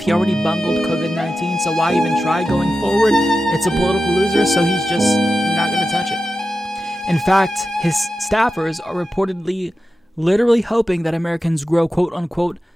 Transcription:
<<
  \new Staff \with { instrumentName = "Violin" } { \time 4/4 \key gis \minor \tempo 4 = 45 dis''4 gis''4 ais''4 g''4 | g''4 gis''2 r4 | }
  \new Staff \with { instrumentName = "Grand piano" } { \time 4/4 \key gis \minor gis,8 <b dis' gis'>4 <b dis' gis'>8 cis,8 <cis' e' ais'>8 dis,8 <cis' e' ais'>8 | <gis, b dis' b'>1 | }
>>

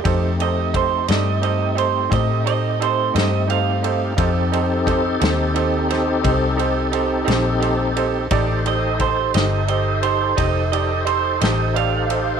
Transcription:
<<
  \new Staff \with { instrumentName = "Clean electric guitar" } { \time 12/8 \key f \major \tempo 4. = 58 r8 ees''8 c''8 ees''8 ees''8 c''8 ees''8 ees''8 c''8 ees''8 f''4~ | f''4 r1 r4 | r8 ees''8 c''8 ees''8 ees''8 c''8 ees''8 ees''8 c''8 ees''8 f''4 | }
  \new Staff \with { instrumentName = "Upright piano" } { \time 12/8 \key f \major <ees' g' a' c''>8 <ees' g' a' c''>8 <ees' g' a' c''>8 <ees' g' a' d''>8 <ees' g' a' c''>8 <ees' g' a' c''>8 <ees' g' a' c''>8 <ees' g' a' c''>8 <ees' g' a' c''>8 <ees' g' a' c''>8 <ees' g' a' c''>8 <ees' g' a' c''>8 | <ees' g' a' c''>8 <ees' g' a' c''>8 <ees' g' a' c''>8 <ees' g' a' c''>8 <ees' g' a' c''>8 <ees' g' a' c''>8 <ees' g' a' c''>8 <ees' g' a' c''>8 <ees' g' a' c''>8 <ees' g' a' c''>8 <ees' g' a' c''>8 <ees' g' a' c''>8 | <ees' g' a' d''>8 <ees' g' a' c''>8 <ees' g' a' c''>8 <ees' g' a' c''>8 <ees' g' a' c''>8 <ees' g' a' c''>8 <ees' g' a' c''>8 <ees' g' a' d''>8 <ees' g' a' c''>8 <ees' g' a' c''>8 <ees' g' a' d''>8 <ees' g' a' c''>8 | }
  \new Staff \with { instrumentName = "Tonewheel organ" } { \time 12/8 \key f \major <a c' ees' g'>1. | <c' ees' g' a'>1. | <ees' g' a' c''>1. | }
  \new Staff \with { instrumentName = "Fingered electric bass" } { \clef bass \time 12/8 \key f \major f,4. g,4. a,4. g,4. | f,4. ees,4. c,4. bes,,4. | a,,4. g,,4. f,,4. a,,4. | }
  \new DrumStaff \with { instrumentName = "Drums" } \drummode { \time 12/8 <bd cymr>8 cymr8 <bd cymr>8 <cymr sn>8 cymr8 cymr8 <bd cymr>8 cymr8 cymr8 <cymr sn>8 cymr8 cymr8 | <bd cymr>8 cymr8 <bd cymr>8 <cymr sn>8 cymr8 <cymr sn>8 <bd cymr>8 cymr8 cymr8 <cymr sn>8 cymr8 cymr8 | <bd cymr>8 cymr8 <bd cymr>8 <cymr sn>8 cymr8 cymr8 <bd cymr>8 cymr8 cymr8 <cymr sn>8 cymr8 cymr8 | }
>>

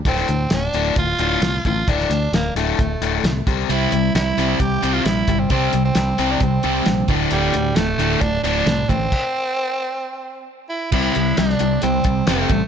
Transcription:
<<
  \new Staff \with { instrumentName = "Tenor saxophone" } { \time 4/4 \key c \mixolydian \tempo 4 = 133 c'4 d'4 f'4. f'8 | d'4 bes8 a2 r8 | e'4 e'4 g'8. f'16 e'8. c'16 | c'8. c'4 d'16 c'4. r8 |
g4 a4 d'8 d'4 c'8~ | c'2. r8 e'8 | e'4 d'4 c'4 a4 | }
  \new Staff \with { instrumentName = "Distorted electric guitar" } { \clef bass \time 4/4 \key c \mixolydian r1 | r1 | <c g c'>8 <c g>8 <c g>8 <c g c'>8 <c g>8 <c g c'>8 <c g>8 <c g>8 | <c g c'>8 <c g>8 <c g>8 <c g c'>8 <c g>8 <c g c'>8 <c g>8 <d, a, d>8 |
<d, a, d>8 <d, a,>8 <d, a,>8 <d, a, d>8 <d, a,>8 <d, a, d>8 <d, a,>8 <d, a,>8 | r1 | <c g c'>8 <c g>8 <c g>8 <c g>8 <c g>8 <c g>8 <c g c'>8 <c g>8 | }
  \new Staff \with { instrumentName = "Overdriven electric guitar" } { \clef bass \time 4/4 \key c \mixolydian <d, a, d>8 <d, a,>8 <d, a,>8 <d, a, d>8 <d, a,>8 <d, a, d>8 <d, a,>8 <d, a,>8 | <d, a, d>8 <d, a,>8 <d, a,>8 <d, a, d>8 <d, a,>8 <d, a, d>8 <d, a,>8 <c g c'>8 | <c g c'>8 <c g>8 <c g>8 <c g c'>8 <c g>8 <c g c'>8 <c g>8 <c g>8 | <c g c'>8 <c g>8 <c g>8 <c g c'>8 <c g>8 <c g c'>8 <c g>8 <d, a, d>8 |
<d, a, d>8 <d, a,>8 <d, a,>8 <d, a, d>8 <d, a,>8 <d, a, d>8 <d, a,>8 <d, a,>8 | r1 | <c g c'>8 <c g>8 <c g>8 <c g>8 <c g>8 <c g>8 <c g c'>8 <c g>8 | }
  \new Staff \with { instrumentName = "Fingered electric bass" } { \clef bass \time 4/4 \key c \mixolydian d,,8 d,8 d,,8 d,,8 d,,8 d,,8 c,8 a,,8 | d,,8 d,8 d,,8 d,,8 d,,8 d,,8 c,8 c,8 | c,8 c,8 c,8 c,8 c,8 c,8 bes,,8 g,,8 | c,8 c,8 c,8 c,8 c,8 c,8 bes,,8 d,,8 |
d,,8 d,8 d,,8 d,,8 d,,8 d,,8 c,8 a,,8 | r1 | c,8 c,8 c,8 c,8 c,8 c,8 f,,8 a,,8 | }
  \new DrumStaff \with { instrumentName = "Drums" } \drummode { \time 4/4 <hh bd>16 sn16 hh8 <hh sn>8 hh8 <hh bd>8 hh8 <hh sn>8 <hh bd>8 | <hh bd>16 sn16 <hh sn>8 <hh sn>8 <hh sn>8 <hh bd>8 hh8 <hh sn>8 <hh bd>8 | hh8 hh8 <hh sn>8 <hh sn>8 <hh bd>8 hh8 <hh sn>8 <hh bd>8 | <hh bd>8 hh8 <hh sn>8 hh8 <hh bd>8 hh8 <hh sn>8 <hh bd>8 |
hh8 hh8 <hh sn>8 hh8 <hh bd>8 hh8 <hh sn>8 <hh bd>8 | <cymc bd>4 r4 r4 r4 | <cymc bd>8 hh8 <hh sn>16 sn16 hh8 hh8 <hh bd>8 <hh sn>8 <hh bd>8 | }
>>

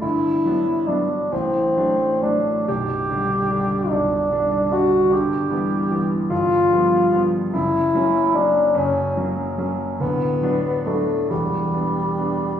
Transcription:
<<
  \new Staff \with { instrumentName = "Bassoon" } { \time 6/8 \key g \lydian \tempo 4. = 48 e'4 d'8 c'4 d'8 | g'4. d'4 fis'8 | \key e \dorian g'4. f'4 r8 | e'4 d'8 cis'8 r4 |
b4 a8 g4. | }
  \new Staff \with { instrumentName = "Grand piano" } { \clef bass \time 6/8 \key g \lydian <g,, g,>8 <fis b d'>8 <fis b d'>8 <a,, a,>8 <fis a d'>8 <fis a d'>8 | <b,,, b,,>8 <d g d'>8 <d g d'>8 <b,,, b,,>8 <d g d'>8 <d g d'>8 | \key e \dorian <g,, g,>8 <e g b>8 <e g b>8 <g,, g,>8 <f g b>8 <f g b>8 | <fis,, fis,>8 <fis ais cis'>8 <fis ais cis'>8 <fis,, fis,>8 <fis ais cis'>8 <fis ais cis'>8 |
<d,, d,>8 <fis b d'>8 <fis b d'>8 <e,, e,>8 <b d'>8 <b d'>8 | }
>>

